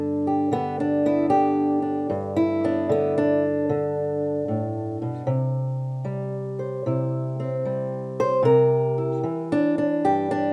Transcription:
steel-string acoustic guitar
Already playing: G2 D3 B3 D4
0.27 G4
0.52 D3 B3
0.80 D4
1.06 B3 E4
1.29 D3 G4
1.82 D4
2.10 G2
2.36 E4
2.64 B3 D4
2.89 D3 B3
3.18 D4
3.69 D3
4.48 A2
5.02 B2
5.27 C3
6.05 G3
6.59 C5
6.86 C3 E4
7.40 C4
7.65 G3
8.20 C5
8.43 C3 A#4
8.98 E4
9.23 E3
9.52 D4
9.78 D4
10.05 G2 G4
10.31 D4

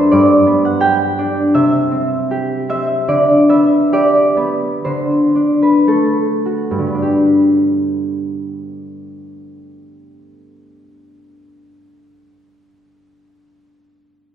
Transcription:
harp
Already playing: F#2 A3 D4 A4 C5
0.11 G2 D5
0.47 B3
0.65 F#5
0.80 G4 G5
1.18 D4
1.54 C3 E5
1.91 C4
2.31 G4
2.69 C4 E5
3.08 D3 D5
3.49 B3 E5
3.92 G4 D5
4.37 B3
4.85 D3 C5
5.35 D4
5.62 B4
5.87 A3 A4
6.45 F#4
6.71 G2
6.78 D3
6.87 B3
6.94 D4
7.02 G4

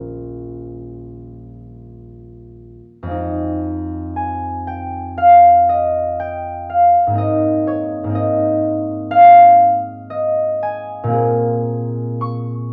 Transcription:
harp
Already playing: A#1 G3 C#4 F4 A#4 C#5 A#5
3.03 F2 G#3
3.08 C4 D#4
4.16 G#5
4.67 G5
5.18 F5
5.69 D#5
6.20 G5
6.70 F5
7.07 G#2 A#3
7.12 C4 D#4
7.18 D#5
7.67 C#5
8.04 G#2 A#3
8.09 C4 D#4
8.15 D#5
9.11 F5
10.10 D#5
10.63 G#5
11.04 A#2 A#3
11.09 C4 G#4
12.21 C#6

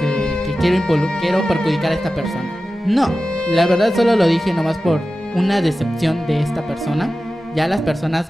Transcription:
cello
Already playing: G3 A#3 C5
0.18 G#3
0.58 D#2 G3 A#4
1.39 G#3
1.82 C5
2.23 F3 G#3 A#4
2.65 G#3
3.06 D#2 G3 C5
3.50 G3
3.94 G3 A#4
4.85 G#2 G#3 C4 G#4
5.32 C4
5.81 A#2 A#3 F4
6.81 D#4
7.78 A#2 D4

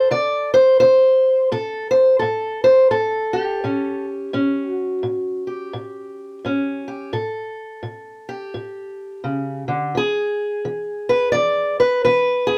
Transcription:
steel-string acoustic guitar
Already playing: A4 C5
0.11 D3 D5
0.54 C5
0.80 D3 C5
1.52 A2 A4
1.91 C5
2.19 A2 A4
2.64 C5
2.91 A2 A4
3.33 G4
3.64 A2 C#4
4.33 A2 C#4
4.67 F#4
5.03 A2
5.47 G4
5.73 A2
6.45 A2 C#4
6.88 G4
7.13 A2 A4
7.83 A2
8.29 G4
8.54 A2
9.24 C#3
9.68 D3
9.95 E3 G#4
10.65 E3
11.09 B4
11.32 E3 D5
11.80 B4
12.05 E3 B4
12.47 G#4

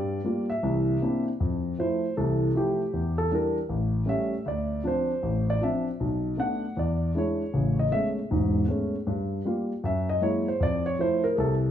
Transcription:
grand piano
Already playing: G2 G3 D5
0.24 G3 A#3 F4
0.50 E5
0.63 C2 E3
1.02 A#3 C4 D4 E4
1.40 F2
1.79 F3 A3 E4 C5
2.17 C2 E3 A4
2.55 F3 A3 E4 G4
2.93 E2
3.18 A4
3.31 E3 G3 D4 A#4
3.69 A1
4.06 G3 A3 C#4 E5
4.46 D2 D5
4.84 F3 C4 D4 C5
5.23 A1
5.50 D5
5.61 F3 C4 D4 E5
6.00 B1
6.37 A3 B3 D4 F#5
6.77 E2 D5
7.15 G#3 D4 E4 C#5
7.54 A1 C#3
7.79 D#5
7.91 G#3 A3 B3 C#4 E5
8.31 E1 G#2
8.68 G#3 A3 B3 C#4
9.07 G2
9.45 G3 A#3 F4
9.84 F#2 E5
10.09 D#5
10.21 F#3 G#3 A#3 E4 C#5
10.48 C5
10.60 F2 D5
10.86 C#5
10.99 F3 A3 E4 C5
11.24 A#4
11.35 C2 G#4
11.40 A4

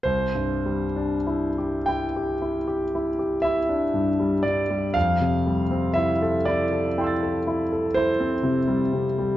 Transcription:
grand piano
0.03 C2 C5
0.35 G2
0.65 G3
0.96 D4
1.27 E4
1.58 G4
1.86 E4 G5
2.16 G4
2.42 E4
2.68 G4
2.95 E4
3.19 G4
3.42 E4 E5
3.69 D4
3.94 G2
4.20 G3
4.43 G2 D5
4.70 G3
4.94 F2 F5
5.20 C3
5.46 G3
5.71 C4
5.94 E4 E5
6.22 A4
6.45 E4 D5
6.71 A4
6.98 E4 G5 C6
7.04 E6 A6
7.22 A4
7.47 E4
7.72 A4
7.94 E4 C5
8.20 C4
8.43 C3
8.68 G3
8.93 C3
9.18 G3

